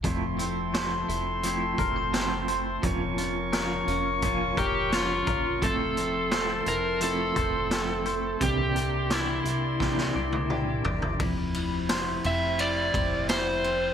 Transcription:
<<
  \new Staff \with { instrumentName = "Woodwind section" } { \time 4/4 \key f \major \tempo 4 = 86 <a' e'' a'' c'''>1 | <bes' des'' des'''>1 | <e'' a'' c'''>1 | <bes' d'' c'''>1 |
<c f a e'>1 | }
  \new Staff \with { instrumentName = "Electric slide guitar" } { \time 4/4 \key f \major r1 | r2 r8 g'8 f'4 | a'4. bes'8 a'2 | g'4 e'2~ e'8 r8 |
r4. e''8 d''4 c''4 | }
  \new Staff \with { instrumentName = "Clean electric guitar" } { \time 4/4 \key f \major f,8 c'8 c''8 e'8 c'8 bes'16 c''16 c'8 c''8 | f,8 f'8 bes'8 des'8 f'8 bes'8 f'8 bes'8 | f,8 c'8 c''8 e'8 c'8 c''8 c'8 c''8 | c8 g'8 d''8 e'8 g'8 d''8 g'8 d''8 |
f,8 e'8 c''8 c'8 e'8 c'8 e'8 c'8 | }
  \new Staff \with { instrumentName = "Clean electric guitar" } { \time 4/4 \key f \major <f a c' e'>8 <a c' e'>8 <f a c' e'>8 <a c' e'>8 <f a c' e'>8 <a c' e'>8 <f a c' e'>8 <a c' e'>8 | <f bes des' f'>8 <bes des' f'>8 <f bes des' f'>8 <bes des' f'>8 <f bes des' f'>8 <bes des' f'>8 <f bes des' f'>8 <bes des' f'>8 | <f a c' e'>8 <a c' e'>8 <f a c' e'>8 <c' e'>8 <f a c' e'>8 <a c' e'>8 <f a c' e'>8 <a c' e'>8 | <c e bes d' g'>8 <bes d' g'>8 <e bes d' g'>8 <bes d' g'>8 <c e bes d' g'>8 <bes d' g'>8 <e bes d' g'>8 <bes d' g'>8 |
r1 | }
  \new Staff \with { instrumentName = "Analog synth bass" } { \clef bass \time 4/4 \key f \major f,,4. f,,4 f,,4. | f,,4. f,,4 f,,4 g,,8 | f,,4. f,,4 f,,4. | c,4. c,4 c,4 g,,8 |
f,,4. f,,4 f,,4. | }
  \new DrumStaff \with { instrumentName = "Drums" } \drummode { \time 4/4 <hh bd>8 hh8 <hh sn>8 hh8 hh8 <hh bd>8 <hh sn>8 hh8 | <hh bd>8 hh8 <hh sn>8 hh8 <hh bd>8 <hh bd>8 <hh sn>8 <hh bd>8 | <hh bd>8 hh8 <hh sn>8 hh8 hh8 <hh bd>8 <hh sn>8 hh8 | <hh bd>8 hh8 <hh sn>8 hh8 <bd sn>16 sn8 tommh16 toml8 tomfh16 tomfh16 |
<bd cymr>8 cymr8 <cymr sn tamb>8 cymr8 cymr8 <bd cymr>8 <cymr sn tamb>8 cymr8 | }
>>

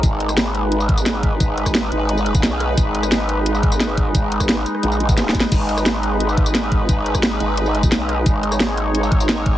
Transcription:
<<
  \new Staff \with { instrumentName = "Analog synth pad" } { \time 4/4 \key gis \minor \tempo 4 = 175 << { b'1~ | b'1~ | b'1~ | b'1 |
b'1~ | b'1 | cis''1 | } \\ { <gis dis'>1~ | <gis dis'>1~ | <gis dis'>1~ | <gis dis'>1~ |
<gis dis'>1~ | <gis dis'>1~ | <gis dis'>1 | } >> }
  \new Staff \with { instrumentName = "Wobble bass" } { \clef bass \time 4/4 \key gis \minor gis,,1 | gis,,4. gis,,4. b,,4 | gis,,1 | gis,,4. r8 ais,,4. r8 |
gis,,1 | gis,,4. gis,,4. b,,4 | gis,,1 | }
  \new DrumStaff \with { instrumentName = "Drums" } \drummode { \time 4/4 <hh bd tamb>8 hh16 <ss tamb>16 <hh sn tamb>8 hh8 hh16 tamb16 <hh bd>16 tamb16 <hh sn tamb>8 <hh bd>8 | <hh bd tamb>8 hh16 <bd ss tamb>16 <hh sn tamb>8 hh8 hh16 tamb16 hh16 <bd tamb>16 <hh sn tamb>8 <hh ss>8 | <hh bd tamb>8 hh16 <ss tamb>16 <hh sn tamb>8 hh8 hh16 tamb16 <hh bd>16 tamb16 <hh sn tamb>8 <hh bd>8 | <hh bd tamb>8 hh16 <bd ss tamb>16 <hh sn tamb>8 <hh tamb>16 ss16 hh16 tamb16 hh16 <bd tamb>16 \tuplet 3/2 { <hh sn tamb>16 r16 sn16 <hh bd tamb>16 sn16 r16 } |
<cymc hh bd tamb>8 hh16 <ss tamb>16 <hh sn tamb>8 hh8 hh16 tamb16 <hh bd>16 tamb16 <hh sn tamb>8 <hh bd>8 | <hh bd tamb>8 hh16 <bd ss tamb>16 <hh sn tamb>8 hh8 hh16 tamb16 hh16 <bd tamb>16 <hh sn tamb>8 <hh ss>8 | <hh bd tamb>8 hh16 <ss tamb>16 <hh sn tamb>8 hh8 hh16 tamb16 <hh bd>16 tamb16 <hh sn tamb>8 <hh bd>8 | }
>>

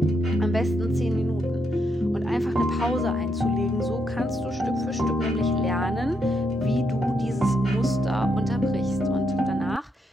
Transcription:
\new Staff \with { instrumentName = "Felt piano" } { \time 3/4 \key ees \mixolydian \tempo 4 = 75 << { r2. | c'''4 r2 | r2. | c'''4 r2 | } \\ { \tuplet 3/2 { <f, f'>8 aes8 f'8 c8 f'8 c''8 f'8 aes8 f'8 } | ees,8 <bes ees''>8 <bes, g''>8 <bes c''>8 <c' ees''>8 <bes g''>8 | <ees, c'''>8 <bes, ees''>8 <bes g''>8 <bes, c''>8 <c ees''>8 <bes g''>8 | c,8 <c' ees''>8 <g, g''>8 <c' c''>8 <des' ees''>8 <c' g''>8 | } >> }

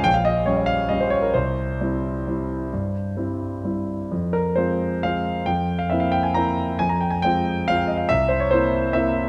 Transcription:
\new Staff \with { instrumentName = "Grand piano" } { \time 3/4 \key c \phrygian \tempo 4 = 135 << { g''16 f''16 ees''8 des''16 ees''16 f''8 ees''16 c''16 des''16 bes'16 | c''2.~ | c''2~ c''8 r8 | r8 bes'8 c''4 f''4 |
g''8. f''16 e''16 f''16 g''16 aes''16 bes''4 | aes''16 bes''16 g''16 aes''16 g''4 f''16 g''16 ees''16 f''16 | e''8 c''16 des''16 c''4 e''4 | } \\ { bes,,4 <g des'>4 <g des'>4 | c,4 <g c' e'>4 <g c' e'>4 | g,4 <g c' e'>4 <g c' e'>4 | f,4 <aes c' f'>4 <aes c' f'>4 |
f,4 <bes c' e'>4 <bes c' e'>4 | f,4 <aes c' f'>4 <aes c' f'>4 | c,4 <bes c' e'>4 <bes c' e'>4 | } >> }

